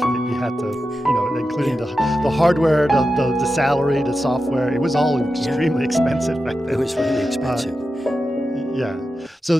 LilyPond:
\new Staff \with { instrumentName = "Grand piano" } { \time 3/4 \key e \major \tempo 4 = 59 << { cis'''4 b''4 a''4 | gis''2 fis''8 r8 | e''4 dis''4 cis''4 | } \\ { b,16 fis'16 gis'16 fis'16 b'16 dis'16 b'16 fis'16 d,16 a'16 b'16 a'16 | b,,16 ais'16 b'16 ais'16 cis'16 b16 cis'16 ais'16 b16 cis'16 ais'16 b16 | e,16 g'16 a'16 g'16 cis'16 b16 cis'16 g'16 b16 cis'16 g'16 b16 | } >> }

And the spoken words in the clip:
that you had to, you know, including yeah. the the hardware, the, the, the salary, the software. It was all extremely yeah. expensive back then. It was really expensive. Uh, yeah. So